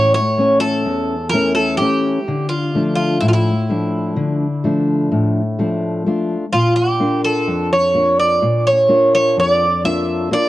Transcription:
Already playing: A2 E3 A3 C#4 C#5
0.14 C#5
0.38 E3 A3 C#4
0.60 A4
0.86 E2
1.29 E3 A3 A#4
1.34 C#4
1.55 A4
1.77 E3 A3 C#4 G4
2.28 D3
2.49 F4
2.75 F3 A3 D4
2.95 F4
3.20 A2 E4
3.28 F4
3.33 E4
3.70 F3 A3 D4
4.17 D3
4.64 F3 A3 D4
5.12 A2
5.59 F3 A3 D4
6.06 A3 D4 F4
6.53 A#2 F4
6.76 G4
7.00 A#3 D4 F4
7.24 A4
7.47 F2
7.72 C#5
7.94 A#3 D4 F4
8.20 D5
8.42 A#2
8.67 C#5
8.89 A#3 D4 F4
9.15 C#5
9.37 F2 D5
9.84 A#3 D4 F4 E5
10.31 A#3 D4 F4 D5

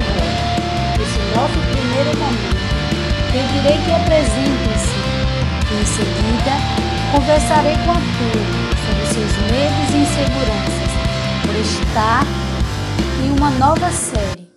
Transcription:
0.00 D1 D2 A2 D3 D5
0.09 kick
0.18 D1 D2 A2 D3 F5, kick, crash
0.37 D1 D2 A2 D3, crash
0.56 D1 D2 A2 D3, snare, crash
0.77 C2 D2 A2 D3, snare, crash
0.95 A#1 A#2 F3 A#3 D5, kick, crash
1.06 snare
1.14 A#1 A#2 F3 A#3, kick, crash
1.33 A#1 A#2 F3 A#3, snare, crash
1.54 A#1 A#2 F3 A#3, kick, crash
1.64 kick
1.73 A#1 A#2 F3 A#3 A#4, kick, crash
1.92 A#1 A#2 F3 A#3, crash
2.11 A#1 A#2 F3 A#3 A4, snare, crash
2.31 A#2 F3 A#3, crash
2.51 G1 G2 D3 G3 D5, kick, crash
2.70 D2 G2 D3 G3, kick, crash
2.90 D2 G2 D3 G3, snare, crash
3.10 G1 G2 D3 G3 D5, kick, crash
3.20 kick
3.30 G1 G2 D3 G3 G5, kick, crash
3.48 G1 G2 D3 G3, crash
3.68 G1 G2 D3 G3, snare, crash
3.88 F2 G2 D3 G3 F5, crash
4.06 C2 C3 G3 C4 E5, kick, crash
4.17 snare
4.26 C2 C3 G3 C4, kick, crash
4.46 C2 C3 G3 C4, snare, crash
4.64 C2 C3 G3 C4, kick, crash
4.75 kick
4.84 C2 C3 G3 C4 C5, kick, crash
5.03 C2 C3 G3 C4, crash
5.22 C2 C3 G3 C4, kick
5.42 C3 G3 C4, floor tom
5.61 D1 D2 A2 D3 D5, kick, crash
5.72 snare
5.81 A1 D2 A2 D3, kick, crash
6.01 A1 D2 A2 D3, snare, crash
6.18 D1 D2 A2 D3 A5, kick, crash
6.30 kick
6.39 D1 D2 A2 D3 G5, kick, crash
6.58 D1 D2 A2 D3, crash
6.77 D1 D2 A2 D3, snare, crash
6.95 A1 D2 A2 D3, crash
7.16 A#1 A#2 F3 A#3 F5, kick, crash
7.26 snare
7.36 A#1 A#2 F3 A#3, kick, crash
7.54 A#1 A#2 F3 A#3 F5, snare, crash
7.74 A#1 A#2 F3 A#3, kick, crash
7.85 kick
7.93 A#1 A#2 F3 A#3, kick, crash
8.12 A#1 A#2 F3 A#3, crash
8.33 A#1 A#2 F3 A#3, snare, crash
8.52 A#2 F3 A#3, crash
8.71 G1 G2 D3 G3 D5, kick, crash
8.82 snare
8.91 D2 G2 D3 G3, kick, crash
9.11 D2 G2 D3 G3, snare, crash
9.30 G1 G2 D3 G3 D5, kick, crash
9.40 kick
9.49 G1 G2 D3 G3 G5, kick, crash
9.66 G1 G2, crash
9.71 D3 G3
9.87 G1 G2 D3 G3 F5, snare, crash
10.06 B1 G2 D3 G3 E5, snare, crash
10.26 C2 C3 G3 C4, kick, crash
10.38 snare
10.46 C2 C3 G3 C4, kick, crash
10.65 C2 C3 G3 C4, snare, crash
10.84 C2 C3 G3 C4, kick, crash
10.95 kick
11.04 C2 C3 G3 C4, kick, crash
11.22 C2 C3 G3 C4, crash
11.42 E2 C3 G3 C4, snare, crash
11.62 C3 G3 C4, snare
11.80 D1 D2 A2 D3, kick, open hi-hat
12.20 C2 C3 G3 C4, snare, open hi-hat
12.59 G1 G2 D3 G3, kick, open hi-hat
12.98 C2 C3 G3 C4, snare, open hi-hat
13.18 D1 D2 A2
13.37 C2 C3 G3 C4, kick, open hi-hat
13.57 D1 D2 A2
13.75 D1 D2 A2 D3, snare, open hi-hat
13.96 muted distorted electric guitar stroke, muted picked electric bass stroke
14.15 F1 F2 C3 F3, kick, open hi-hat

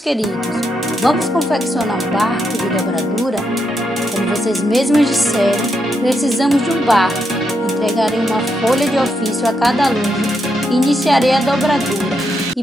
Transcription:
0.22 F#3 A#3 C4 D#4 F#4 A#4 C5 F#5, closed hi-hat
0.43 closed hi-hat
0.54 A#3 D#4 F#4 C5 F5
0.63 A#3 D#4 F#4 C5 F#5, closed hi-hat
0.83 A#3 D#4 F#4 C5 F#5, closed hi-hat
0.88 closed hi-hat
0.94 closed hi-hat
0.98 closed hi-hat
1.02 A#3 D#4 F#4 C5 A#5, closed hi-hat
1.13 A#3 D#4 F#4 C5 F#5
1.21 F#3 A#3 C4 D#4 A#4, closed hi-hat
1.41 closed hi-hat
1.61 closed hi-hat
1.79 F#3 A#3 C4 D#4 F#4 C5 F#5, closed hi-hat
1.83 A#4
2.00 closed hi-hat
2.11 A#3 D#4 F#4 C5 F5
2.20 A#3 D#4 F#4 C5 F#5, closed hi-hat
2.39 A#3 D#4 F#4 C5 F#5, closed hi-hat
2.45 closed hi-hat
2.50 closed hi-hat
2.55 closed hi-hat
2.59 A#3 D#4 F#4 C5 A#5, closed hi-hat
2.70 A#3 D#4 F#4 C5 F#5
2.78 F#3 A#3 C4 D#4 A#4, closed hi-hat
2.98 closed hi-hat
3.18 closed hi-hat
3.35 G#3 A#3 C#4 F4 G#4 C#5 F5, closed hi-hat
3.39 A#4
3.57 closed hi-hat
3.68 A#3 F4 G#4 C#5 D#5
3.77 A#3 F4 G#4 C#5 F5, closed hi-hat
3.96 A#3 F4 G#4 C#5 F5, closed hi-hat
4.02 closed hi-hat
4.07 closed hi-hat
4.12 closed hi-hat
4.16 A#3 F4 G#4 C#5 G#5, closed hi-hat
4.27 A#3 F4 G#4 C#5 F5
4.35 G#3 A#3 C#4 F4 A#4, closed hi-hat
4.55 closed hi-hat
4.75 closed hi-hat
4.92 G#3 A#3 C#4 F4 G#4 C#5 F5, closed hi-hat
4.97 A#4
5.14 closed hi-hat
5.25 A#3 F4 G#4 C#5 D#5
5.33 A#3 F4 G#4 C#5 F5, closed hi-hat
5.53 A#3 F4 G#4 C#5 F5, closed hi-hat
5.59 closed hi-hat
5.64 closed hi-hat
5.68 closed hi-hat
5.73 A#3 F4 G#4 C#5 G#5, closed hi-hat
5.84 A#3 F4 G#4 C#5 F5
5.90 G#3 A#3 C#4 F4, closed hi-hat
5.94 A#4
6.12 closed hi-hat
6.32 closed hi-hat
6.49 F#3 A#3 C#4 D#4 F#4 C#5 F#5, closed hi-hat
6.53 A#4
6.71 closed hi-hat
6.82 A#3 D#4 F#4 C#5 F5
6.90 A#3 D#4 F#4 C#5 F#5, closed hi-hat
7.10 A#3 D#4 F#4 C#5 F#5, closed hi-hat
7.16 closed hi-hat
7.21 closed hi-hat
7.25 closed hi-hat
7.30 A#3 D#4 F#4 C#5 G#5, closed hi-hat
7.41 A#3 D#4 F#4 C#5 F#5
7.48 F#3 A#3 C#4 D#4 A#4, closed hi-hat
7.69 closed hi-hat
7.88 closed hi-hat
8.06 F#3 A#3 C#4 D#4 F#4 A#4 C#5 F#5, closed hi-hat
8.28 closed hi-hat
8.39 A#3 D#4 F#4 C#5 F5
8.47 A#3 D#4 F#4 C#5 F#5, closed hi-hat
8.67 A#3 D#4 F#4 C#5 F#5, closed hi-hat
8.72 closed hi-hat
8.78 closed hi-hat
8.82 closed hi-hat
8.87 A#3 D#4 F#4 C#5 G#5, closed hi-hat
8.97 A#3 D#4 F#4 C#5 F#5
9.05 F#3 A#3 C#4 D#4 A#4, closed hi-hat
9.26 closed hi-hat
9.45 closed hi-hat
9.63 F3 G#3 C4 C#4 F4 G#4 C5 F5, closed hi-hat
9.85 closed hi-hat
9.96 G#3 C#4 F4 C5 D#5
10.04 G#3 C#4 F4 C5 F5, closed hi-hat
10.24 G#3 C#4 F4 C5 F5, closed hi-hat
10.29 closed hi-hat
10.35 closed hi-hat
10.39 closed hi-hat
10.43 G#3 C#4 F4 C5 G#5, closed hi-hat
10.54 G#3 C#4 F4 C5 F5
10.62 F3 G#3 C4 C#4 G#4, closed hi-hat
10.82 closed hi-hat
11.02 closed hi-hat
11.20 F3 G#3 C4 C#4 F4 G#4 C5 F5, closed hi-hat
11.41 closed hi-hat
11.52 G#3 C#4 F4 C5 D#5
11.61 G#3 C#4 F4 C5 F5, closed hi-hat
11.80 G#3 C#4 F4 C5 F5, closed hi-hat
11.86 closed hi-hat
11.92 closed hi-hat
11.96 closed hi-hat
12.00 G#3 C#4 F4 C5 G#5, closed hi-hat, high tom, reverse cymbal
12.11 G#3 C#4 F4 C5 F5, high tom
12.18 F3 G#3 C4 C#4, snare, closed hi-hat
12.22 G#4
12.31 snare
12.40 snare, closed hi-hat

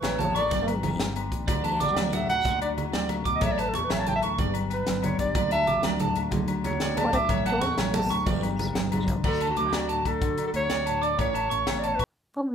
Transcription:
Already playing: A2 E3 E4 A4 B4
0.03 A1 A3 C#5, snare, closed hi-hat, high conga, low agogo
0.12 low conga
0.18 A2 E4 C#5 A5, closed hi-hat, low conga
0.35 A1 A4 D5 C#6, closed hi-hat, low agogo
0.50 G1 G2 G3 B3 D4 D5, kick, closed hi-hat, high conga, low conga
0.55 G4
0.59 low conga
0.68 D4 B4, closed hi-hat, low agogo
0.83 G3, closed hi-hat, low conga, low agogo
0.92 low conga
1.00 G1 B3, snare, closed hi-hat, high conga
1.16 D3 D4, closed hi-hat, low agogo
1.32 A1, muted nylon-string guitar stroke, kick, closed hi-hat, low conga
1.47 D2 D3 F#4 D5, kick, closed hi-hat, high conga, low conga, low agogo
1.57 low conga
1.64 D4 A5, closed hi-hat, low agogo
1.80 A1 F#3 D5 D6, closed hi-hat, low conga
1.96 D2 D5, snare, closed hi-hat, high conga, low agogo
2.06 low conga
2.13 A2 D4 E5 F#5, closed hi-hat, low conga
2.28 D2 F#4 F#5, snare, closed hi-hat, low agogo
2.44 D2 D3 F#4, kick, closed hi-hat, high conga, low conga
2.61 D4 D5, closed hi-hat, low agogo
2.77 F#3, closed hi-hat, low conga, low agogo
2.93 D2 D3 D5, snare, closed hi-hat, high conga
3.02 low conga
3.09 C#3, closed hi-hat, low conga, low agogo
3.17 low conga
3.25 D2 B2 D6, kick, closed hi-hat
3.35 D#5
3.41 A1 A2 A4 C#5 E5, kick, closed hi-hat, high conga, low conga, low agogo
3.49 D5, low conga
3.58 B4 A5, closed hi-hat, low agogo
3.68 A4
3.74 E2 E3 G4 C#6, closed hi-hat, low conga
3.84 B4
3.90 A1 C#5 E5, snare, closed hi-hat, high conga, low agogo
3.98 A5, low conga
4.06 A2 E4 G5 A5, closed hi-hat, low conga
4.15 E5
4.22 D2 A4 C#6, closed hi-hat, low agogo
4.38 G1 G2 G3 B3 D4 G4 D5, kick, closed hi-hat, high conga, low conga
4.54 D4, closed hi-hat, low agogo
4.70 G3 B4, closed hi-hat, low agogo
4.87 G1 B3, snare, closed hi-hat, high conga
4.95 low conga
5.03 D3 D4 C#5, closed hi-hat, low conga, low agogo
5.11 low conga
5.19 G1 G4 D5, kick, closed hi-hat
5.35 D2 D3 F#4 D5, kick, closed hi-hat, high conga, low conga, low agogo
5.44 low conga
5.51 D4 E5 A5, closed hi-hat, low agogo
5.67 A1 F#3 D6, closed hi-hat, low conga
5.83 D2 A3 D5, snare, closed hi-hat, high conga, low agogo
5.92 low conga
5.99 A2 D4 A5, closed hi-hat, low conga
6.15 D2 F#4, closed hi-hat, low agogo
6.30 D2 D3 F#4, kick, closed hi-hat, high conga, low conga
6.48 D4, closed hi-hat, low agogo
6.64 F#3 C#5, closed hi-hat, low conga, low agogo
6.80 D2 D5, muted nylon-string guitar stroke, snare, closed hi-hat, high conga
6.90 low conga
6.96 A2 D4 D5 A5, closed hi-hat, low conga, low agogo
7.06 low conga
7.13 D2 F#4 E5 D6, kick, closed hi-hat
7.29 A1 A2 A4 C#5, kick, closed hi-hat, high conga, low conga, low agogo
7.45 E4 F#5 A5, closed hi-hat, low conga, low agogo
7.60 E2 E3 C#6, closed hi-hat, low conga
7.78 A1 C#3 C#5, snare, closed hi-hat, high conga, low agogo
7.94 B2 A5, closed hi-hat, low conga
8.10 D2 A2 C#6, closed hi-hat, low conga, low agogo
8.26 G1 G2 G3 B3 D4 G4 D5, kick, closed hi-hat, high conga, low conga
8.43 D4, closed hi-hat, low conga, low agogo
8.59 G3, closed hi-hat, low conga, low agogo
8.68 low conga
8.75 G1 B3, snare, closed hi-hat, high conga
8.85 low conga
8.92 D3 D4, closed hi-hat, low conga, low agogo
9.01 low conga
9.07 C#2, muted nylon-string guitar stroke, kick, closed hi-hat
9.17 low conga
9.24 D2 D3 F#4 A4 D5, kick, crash, low agogo
9.40 D4 A5, closed hi-hat, low agogo
9.50 F#4
9.57 D2 F#3 A3 F#4 D6, closed hi-hat
9.73 D2 D4 D5, snare, closed hi-hat, low agogo
9.89 A2 D4 A5, closed hi-hat
10.05 D2 D4 A4, kick, closed hi-hat, low agogo
10.21 D3 F#4, kick, closed hi-hat
10.38 D4, closed hi-hat, low agogo
10.47 A4
10.54 D2 F#3 A3 C#5, closed hi-hat, low agogo
10.70 D2 D4 D5, snare, closed hi-hat
10.86 A2 A5, closed hi-hat, low agogo
11.02 D4 D5 D6, closed hi-hat
11.17 A1 A2 E3 C#4 E4 A4 C#5, kick, closed hi-hat, low agogo
11.33 E4 A5, closed hi-hat, low agogo
11.50 A1 E3 C#4 C#6, closed hi-hat
11.66 A1 C#3 C#5, snare, closed hi-hat, low agogo
11.79 B2 D5
11.84 C#5 A5, closed hi-hat
11.95 A1 B4, low agogo
11.99 A2 C#6, kick, closed hi-hat

